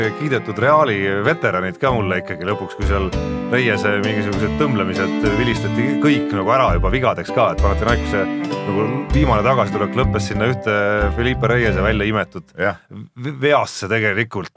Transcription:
0.00 cello F3, twelve-string acoustic guitar G#3, nylon-string guitar C4 F4 G#4
0.61 nylon-string guitar C3
1.24 nylon-string guitar C4 F4 G#4
1.86 upright bass G2, nylon-string guitar G3
2.50 nylon-string guitar G4 A4 B4
2.82 upright bass D2, cello F3, twelve-string acoustic guitar A3
3.12 upright bass D2, nylon-string guitar D3, cello G3, twelve-string acoustic guitar B3
3.74 nylon-string guitar G4 A4 B4
4.03 cello A3, twelve-string acoustic guitar C4
4.33 upright bass D2, nylon-string guitar D3, cello A3, twelve-string acoustic guitar D4
4.93 cello A3, nylon-string guitar D4 F#4 A4, twelve-string acoustic guitar D4
5.23 upright bass A1, cello C4, twelve-string acoustic guitar E4
5.51 upright bass A1, nylon-string guitar A3, cello A3
5.56 twelve-string acoustic guitar D4
6.12 nylon-string guitar D4 F#4 A4
6.68 upright bass G1, nylon-string guitar G3
7.28 nylon-string guitar D4 G4 B4
7.58 upright bass D2, cello E3, twelve-string acoustic guitar G3
7.88 upright bass D2, nylon-string guitar D3, cello B3, twelve-string acoustic guitar D4
8.41 cello F3, twelve-string acoustic guitar A3
8.50 cello D3, twelve-string acoustic guitar G3, nylon-string guitar D4 G4 B4
9.10 upright bass C2, nylon-string guitar C3, cello G3, twelve-string acoustic guitar C4
9.71 nylon-string guitar C4 E4 G4
10.03 upright bass G2
10.33 upright bass G2, nylon-string guitar G3
11.00 upright bass D2, nylon-string guitar C4 E4 G4
11.33 upright bass C2
11.62 upright bass C2, nylon-string guitar C3 G3, cello G3
11.66 twelve-string acoustic guitar C4

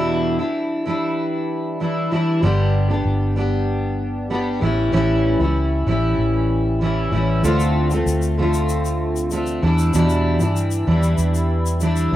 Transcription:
Already playing: steel-string acoustic guitar E2 B2 E3 G3 D4 E4
0.39 steel-string acoustic guitar E3 G3 D4 E4
0.86 steel-string acoustic guitar E3 G3 D4 E4
1.80 steel-string acoustic guitar E3 G3 D4 E4
2.11 steel-string acoustic guitar E3 G3 D4 E4
2.42 fingered electric bass G1, steel-string acoustic guitar G2 D3 G3 B3 D4 G4
2.90 steel-string acoustic guitar G3 B3 D4 G4
3.05 fingered electric bass G1
3.36 steel-string acoustic guitar G3 B3 D4 G4
4.30 steel-string acoustic guitar G3 B3 D4 G4
4.61 fingered electric bass A1, steel-string acoustic guitar E3 G3 C#4 E4
4.92 fingered electric bass A1, steel-string acoustic guitar A2 E3 G3 C#4 E4
5.40 fingered electric bass C#2, steel-string acoustic guitar G3 C#4 E4
5.86 fingered electric bass A1, steel-string acoustic guitar E3 G3 C#4 E4
6.18 fingered electric bass A1
6.81 steel-string acoustic guitar E3 G3 C#4 E4
7.12 fingered electric bass A1, steel-string acoustic guitar E3 G3 C#4 E4
7.43 fingered electric bass D2, steel-string acoustic guitar D3 A3 C4 F4, shaker
7.60 shaker
7.91 steel-string acoustic guitar A3 C4 F4, shaker
8.06 fingered electric bass D2, shaker
8.22 shaker
8.38 steel-string acoustic guitar D3 A3 C4 F4
8.54 shaker
8.69 shaker
8.85 shaker
9.16 shaker
9.31 steel-string acoustic guitar D3 A3 C4 F4, shaker
9.47 shaker
9.62 fingered electric bass E2, steel-string acoustic guitar E3 G3 D4 E4
9.78 shaker
9.94 fingered electric bass E2, steel-string acoustic guitar E2 B2 E3 G3 D4 E4, shaker
10.10 shaker
10.40 fingered electric bass G2, steel-string acoustic guitar E3 G3 D4 E4, shaker
10.56 shaker
10.71 shaker
10.87 fingered electric bass E2, steel-string acoustic guitar E3 G3 D4 E4
11.03 shaker
11.18 fingered electric bass E2, shaker
11.35 shaker
11.66 shaker
11.80 steel-string acoustic guitar E3 G3 D4 E4, shaker
11.96 shaker
12.12 fingered electric bass D2

